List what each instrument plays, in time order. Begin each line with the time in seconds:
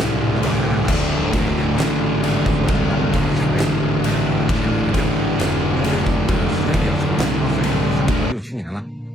Already playing: picked electric bass C2, overdriven electric guitar D2 A2, distorted electric guitar D2 A2 D3
0.00 overdriven electric guitar D3, snare
0.42 overdriven electric guitar D2 A2 D3, ride
0.87 picked electric bass D1, overdriven electric guitar D2 A2 D3, kick, crash
1.32 overdriven electric guitar D2 A2 D3, kick, snare, ride
1.77 picked electric bass A1, overdriven electric guitar D2 A2 D3, snare, ride
2.23 overdriven electric guitar D2 A2 D3, ride
2.46 kick
2.68 picked electric bass C2, overdriven electric guitar D2 A2 D3, kick, ride
3.13 picked electric bass B1, overdriven electric guitar D2 A2 D3, kick, ride
3.58 picked electric bass A1, overdriven electric guitar D2 A2 D3, snare, ride
4.03 overdriven electric guitar D2 A2 D3, ride
4.49 picked electric bass A1, overdriven electric guitar D2 A2 D3, kick, ride
4.93 overdriven electric guitar D2 A2 D3, kick, snare, ride
5.38 picked electric bass F1, overdriven electric guitar D2 A2 D3, snare, ride
5.84 overdriven electric guitar D2 A2 D3, ride
6.07 kick
6.28 picked electric bass F1, overdriven electric guitar D2 A2 D3, kick, ride
6.73 overdriven electric guitar D2 A2 D3, kick, ride
7.18 picked electric bass C2, overdriven electric guitar D2 A2 D3, snare, ride
7.63 overdriven electric guitar D2 A2 D3, ride
8.08 picked electric bass D1, overdriven electric guitar D2 A2 D3, kick, ride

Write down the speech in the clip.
那老太太呢，找到我的电话，说想让我帮她查一下，她想把这个钱还掉。因为呃时间比较长了，当时已经相隔六七年了，